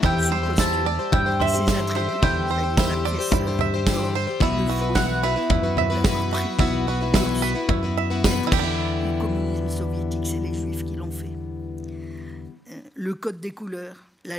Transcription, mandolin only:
0.06 0.59 G5 medium
0.60 1.13 A5 loud
1.13 1.41 G5 loud
1.42 1.94 E5 loud
1.95 2.20 E5 medium
2.23 3.01 G5 medium
4.43 4.98 E5 loud
4.95 5.21 F#5 loud
5.24 8.21 E5 loud

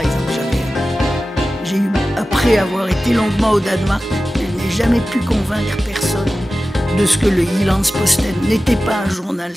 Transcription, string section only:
0.04 0.75 E4 medium
0.04 0.75 E5 medium
0.76 0.98 F4 medium
0.76 0.98 F5 medium
0.99 1.16 F4 loud
0.99 1.16 F5 medium
1.36 1.53 F4 medium
1.36 1.53 F5 loud
1.95 2.12 G4 medium
1.95 2.12 G5 medium
2.31 2.41 G4 loud
2.31 2.41 G5 loud
2.43 2.60 G#4 loud
2.43 2.60 G#5 loud

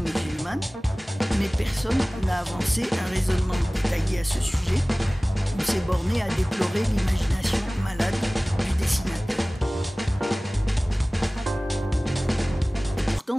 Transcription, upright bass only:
0.05 0.61 G1 medium
0.61 0.70 A#1 medium
1.31 1.47 D2 medium
1.53 1.83 G1 medium
1.90 2.75 G1 medium
3.15 3.67 G1 medium
3.74 4.48 G1 medium
4.54 4.62 G1 medium
4.67 5.18 F1 medium
5.23 5.52 G1 medium
5.59 6.44 G1 medium
6.85 7.37 G1 medium
7.44 8.18 G1 medium
8.23 8.32 G1 medium
8.36 8.45 F1 medium
8.46 8.62 G1 medium
8.69 8.78 D2 loud
8.82 8.89 C2 medium
8.92 9.21 G1 loud
9.28 10.14 G1 medium
10.54 11.06 G1 loud
11.13 11.87 G1 medium
11.92 12.01 G1 medium
12.05 12.56 F1 medium
12.62 12.91 G1 loud
12.97 13.19 G1 medium

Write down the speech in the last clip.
musulmane, mais personne n'a avancé un raisonnement détaillé à ce sujet. On s'est borné à déplorer l'imagination malade du dessinateur. Et pourtant,